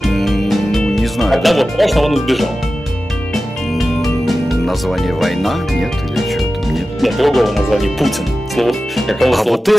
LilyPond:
<<
  \new Staff \with { instrumentName = "Clean electric guitar" } { \time 4/4 \key c \mixolydian \tempo 4 = 128 f'8 g'8 a'8 a'4 g'8 a'8 f'8 | f'8 g'8 a'8 a'4 g'8 a'8 f'8 | f'8 g'8 bes'8 bes'4 a'8 bes'8 g'8 | f'8 g'8 bes'8 bes'4 a'8 bes'8 g'8 |
g'8 a'8 a'4 g'8 a'8 bes'8 a'8 | }
  \new Staff \with { instrumentName = "Upright piano" } { \time 4/4 \key c \mixolydian r1 | r1 | r1 | r1 |
<d' e' c''>8 r8 <d' e' c''>8 r8 <d' e' c''>8 r8 <d' e' c''>8 <f' a' c''>8 | }
  \new Staff \with { instrumentName = "Steel-string acoustic guitar" } { \time 4/4 \key c \mixolydian <bes, d f bes d' bes'>8 <f bes d' bes'>8 <bes, d f bes d' bes'>8 <f bes d' bes'>8 <f bes d' bes'>8 <f bes d' bes'>8 <bes, d f bes d' bes'>8 <f bes d' bes'>8 | <bes, d f bes d' bes'>8 <f bes d' bes'>8 <bes, d f bes d' bes'>8 <f bes d' bes'>8 <f bes d' bes'>8 <f bes d' bes'>8 <bes, d f bes d' bes'>8 <f bes d' bes'>8 | <g, d g bes d' bes'>8 <g bes d' bes'>8 <g, d g bes d' bes'>8 <g bes d' bes'>8 <g bes d' bes'>8 <g bes d' bes'>8 <g, d g bes d' bes'>8 <g bes d' bes'>8 | <g, d g bes d' bes'>8 <g bes d' bes'>8 <g, d g bes d' bes'>8 <g bes d' bes'>8 <g bes d' bes'>8 <g bes d' bes'>8 <g, d g bes d' bes'>8 <g bes d' bes'>8 |
<c g d' e' g'>8 <d' e' g'>8 <g d' e' g'>8 <d' e' g'>8 <c g d' e' g'>8 <d' e' g'>8 <g d' e' g'>8 <c' f' a'>8 | }
  \new Staff \with { instrumentName = "Fingered electric bass" } { \clef bass \time 4/4 \key c \mixolydian bes,,4. c,8 bes,,8 bes,,8 bes,8 a,,8 | bes,,8 bes,,8 bes,,8 d,8 f,8 f,8 bes,8 f,,8 | g,,4. a,,8 g,,8 g,,8 d,8 f,,8 | g,,8 g,,8 bes,,8 g,,8 d,8 a,,8 bes,,8 bes,,8 |
c,8. d,8. c,4. c,8 f,,8 | }
  \new DrumStaff \with { instrumentName = "Drums" } \drummode { \time 4/4 <hh bd>8 <hh bd>8 <hh sn>8 <hh bd>8 <hh bd>8 <hh bd>8 <hh sn>8 hh8 | <hh bd>8 hh8 <hh sn>8 <hh bd>8 <hh bd>8 <hh bd>8 <hh sn>8 hh8 | <hh bd>8 <hh bd>8 <hh sn>8 <hh bd>8 <hh bd>8 <hh bd>8 <hh sn>8 hh8 | <hh bd>8 <hh bd>8 <hh sn>8 <hh bd>8 <bd sn>16 sn8 sn16 sn8 sn16 sn16 |
<cymc bd>8 <hh bd>8 <hh sn>8 <hh bd>8 hh8 hh8 <hh sn>8 hh8 | }
>>